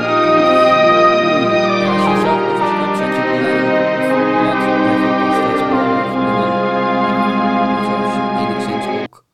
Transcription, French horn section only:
0.00 2.83 F4 medium
0.05 2.83 G3 medium
3.00 4.49 D#3 medium
3.00 4.49 C4 medium
4.53 6.12 G3 medium
4.53 6.12 C4 medium
6.14 9.01 G#3 medium
6.14 9.01 C4 medium

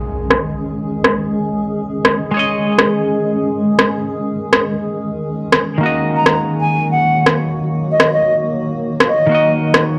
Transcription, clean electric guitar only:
0.00 2.30 G#3 medium
0.00 2.31 G#4 medium
0.00 2.33 C#5 medium
0.00 2.34 D#5 medium
2.31 5.79 G#3 medium
2.31 5.80 G#4 medium
2.37 5.82 C#5 medium
2.37 5.83 D#5 medium
5.78 9.25 D#3 medium
5.78 9.27 A#3 medium
5.83 9.29 F#4 medium
5.83 9.30 D#5 medium
9.27 9.98 D#3 medium
9.27 9.98 A#3 medium
9.31 9.98 F#4 medium
9.31 9.98 D#5 medium

